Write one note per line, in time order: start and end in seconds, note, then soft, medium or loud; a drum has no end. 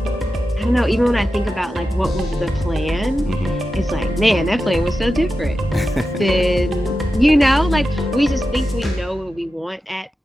0.00 0.14 A1 loud
0.00 0.05 A3 medium
0.00 0.06 G4 medium
0.00 0.06 B4 medium
0.00 0.07 C5 medium
0.00 0.14 D5 medium
0.05 0.96 A3 medium
0.05 0.97 G4 medium
0.05 0.62 B4 medium
0.05 0.97 C5 medium
0.05 0.14 C#5 medium
0.05 0.15 D5 medium
0.05 high conga medium
0.05 shaker medium
0.14 0.76 D5 loud
0.21 0.56 A1 loud
0.21 kick medium
0.21 cross-stick loud
0.21 shaker medium
0.34 0.43 D5 medium
0.34 kick medium
0.34 shaker medium
0.49 shaker medium
0.62 0.87 C2 medium
0.62 0.77 B4 medium
0.62 0.71 C5 medium
0.62 high conga medium
0.62 low conga medium
0.62 shaker medium
0.77 0.86 C5 medium
0.77 0.90 D5 medium
0.77 shaker medium
0.91 1.27 A1 medium
0.91 1.31 E5 medium
0.91 kick medium
0.91 low conga medium
0.91 shaker medium
1.06 1.14 A4 medium
1.06 high conga medium
1.06 shaker medium
1.19 kick medium
1.19 cross-stick medium
1.19 shaker soft
1.34 1.46 A1 medium
1.34 1.42 C5 medium
1.34 1.47 G5 medium
1.34 shaker medium
1.47 2.01 A5 medium
1.47 cross-stick medium
1.47 high conga medium
1.47 shaker medium
1.63 high conga medium
1.63 shaker soft
1.76 2.00 C2 loud
1.76 1.85 C5 medium
1.76 kick medium
1.76 cross-stick medium
1.76 low conga medium
1.76 shaker medium
1.90 shaker loud
2.03 2.41 D1 loud
2.03 2.27 D3 medium
2.03 8.80 D3 medium
2.03 6.25 F3 medium
2.03 8.80 A3 medium
2.03 8.80 C4 medium
2.03 2.27 D4 medium
2.03 8.80 F4 medium
2.03 2.27 F4 medium
2.03 2.28 C5 medium
2.03 kick loud
2.03 crash loud
2.03 low conga medium
2.03 shaker medium
2.19 2.27 G4 medium
2.19 shaker medium
2.31 3.23 D3 medium
2.31 3.23 D4 medium
2.31 3.24 F4 medium
2.31 2.41 A4 medium
2.31 3.24 C5 medium
2.31 high conga medium
2.31 shaker medium
2.47 2.83 G1 medium
2.47 kick medium
2.47 cross-stick loud
2.47 mid tom medium
2.47 shaker medium
2.61 kick medium
2.61 shaker medium
2.76 2.84 G4 medium
2.76 shaker soft
2.88 3.13 F1 medium
2.88 cross-stick loud
2.88 high conga medium
2.88 low conga medium
2.88 shaker medium
3.03 3.12 A4 medium
3.03 shaker medium
3.17 3.54 D1 loud
3.17 low conga medium
3.17 shaker medium
3.32 3.40 C5 medium
3.32 mid tom medium
3.32 shaker medium
3.45 4.14 D3 medium
3.45 4.14 D4 medium
3.45 4.14 F4 medium
3.45 4.15 C5 loud
3.45 cross-stick medium
3.45 shaker soft
3.60 3.69 D5 medium
3.60 shaker medium
3.74 3.98 F1 loud
3.74 kick medium
3.74 cross-stick medium
3.74 high conga medium
3.74 shaker medium
3.89 3.97 D5 medium
3.89 high conga medium
3.89 shaker soft
4.02 4.26 F1 medium
4.02 4.11 C5 medium
4.02 cross-stick loud
4.02 low conga medium
4.02 shaker medium
4.17 shaker loud
4.30 4.53 D3 medium
4.30 4.53 D4 medium
4.30 4.54 F4 medium
4.30 4.39 C5 loud
4.30 4.54 C5 medium
4.30 kick loud
4.30 low conga medium
4.30 shaker medium
4.45 shaker medium
4.58 5.49 D3 medium
4.58 5.50 D4 medium
4.58 5.50 F4 medium
4.58 4.68 A4 medium
4.58 5.51 C5 medium
4.58 high conga medium
4.58 shaker medium
4.74 5.09 D1 medium
4.74 kick medium
4.74 cross-stick loud
4.74 mid tom medium
4.74 shaker medium
4.87 4.96 C5 medium
4.87 kick medium
4.87 shaker medium
5.02 shaker medium
5.15 5.39 F1 medium
5.15 5.24 D5 medium
5.15 high conga medium
5.15 low conga medium
5.15 shaker medium
5.30 5.38 A4 medium
5.30 shaker medium
5.44 5.80 F1 medium
5.44 kick medium
5.44 low conga medium
5.44 shaker medium
5.59 5.67 C5 medium
5.59 mid tom medium
5.59 shaker medium
5.71 6.28 D3 medium
5.71 6.29 D4 medium
5.71 6.27 F4 medium
5.71 6.29 C5 loud
5.71 kick medium
5.71 cross-stick medium
5.71 shaker medium
5.86 5.98 F1 medium
5.86 5.95 D5 medium
5.86 shaker medium
6.00 cross-stick loud
6.00 high conga medium
6.00 shaker medium
6.16 high conga medium
6.16 shaker soft
6.27 6.89 G1 loud
6.27 6.74 G3 medium
6.27 8.81 G3 medium
6.27 6.74 F4 medium
6.27 6.75 A4 medium
6.27 6.38 C5 medium
6.27 6.75 C5 loud
6.27 cross-stick medium
6.27 low conga medium
6.27 shaker medium
6.43 shaker loud
6.57 kick loud
6.57 low conga medium
6.57 shaker medium
6.72 6.80 G4 medium
6.72 shaker medium
6.84 7.76 G3 medium
6.84 7.76 F4 medium
6.84 6.94 A4 medium
6.84 7.76 A4 medium
6.84 7.77 C5 medium
6.84 high conga medium
6.84 shaker medium
7.00 7.36 F1 medium
7.00 kick medium
7.00 cross-stick loud
7.00 mid tom medium
7.00 shaker medium
7.14 kick medium
7.14 shaker medium
7.28 7.36 G4 medium
7.28 shaker medium
7.41 7.72 A1 medium
7.41 cross-stick loud
7.41 open hi-hat medium
7.41 high conga medium
7.41 low conga medium
7.41 shaker medium
7.56 7.65 A4 medium
7.56 shaker medium
7.70 8.07 G1 loud
7.70 low conga medium
7.70 shaker medium
7.85 7.93 C5 medium
7.85 mid tom medium
7.85 shaker medium
7.97 8.66 G3 medium
7.97 8.67 F4 medium
7.97 8.67 A4 medium
7.97 8.06 B4 medium
7.97 cross-stick loud
7.97 shaker soft
8.06 8.71 C5 loud
8.13 8.21 D5 medium
8.13 shaker medium
8.26 8.51 F1 loud
8.26 kick medium
8.26 cross-stick loud
8.26 high conga medium
8.26 shaker medium
8.42 8.50 D5 medium
8.42 high conga medium
8.42 shaker medium
8.55 8.79 G1 loud
8.55 8.64 C5 medium
8.55 cross-stick medium
8.55 open hi-hat medium
8.55 low conga medium
8.55 shaker medium
8.69 shaker loud
8.83 kick loud
8.83 snare medium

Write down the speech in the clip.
I don't know, even when I think about like what was the plan, hmm it's like, man, that plan was so different than, you know, like we just think we know what we want at